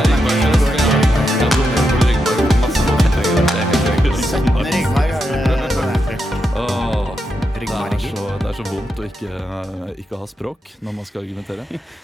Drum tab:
RD |x---x---x---x---|x---x---x---x---|----------------|----------------|
HH |xxoxoxoxxxoxxxox|xxoxoxoxxxoxxxox|--o---o---o---o-|--o-o-o---o---o-|
CP |------------x---|------------x---|----------------|----------------|
SD |----------------|--------------o-|----------------|----------------|
BD |o---o---o---o---|o---o---o-------|o---o---o---o---|o---o---o---o---|

RD |----------------|----------------|
HH |--o---o---o---o-|--o-o-o---o---o-|
CP |----------------|----------------|
SD |----------------|----------------|
BD |o---o---o---o---|o---o---o---o---|